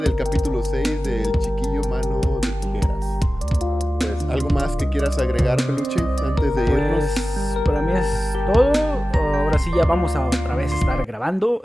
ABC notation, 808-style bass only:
X:1
M:4/4
L:1/16
Q:1/4=152
K:Gm
V:1 name="808-style bass" clef=bass
G,,,3 G,,,8- G,,,2 G,,,3- | G,,,6 G,,,6 G,,,4 | D,,,2 D,, D,,8- D,,2 D,,,3 | C,,6 C,4 z2 C,,4 |
G,,,3 G,,,8- G,,,2 G,,,3- | G,,,6 G,,,6 G,,,4 | D,,,2 D,, D,,8- D,,2 D,,,3 |]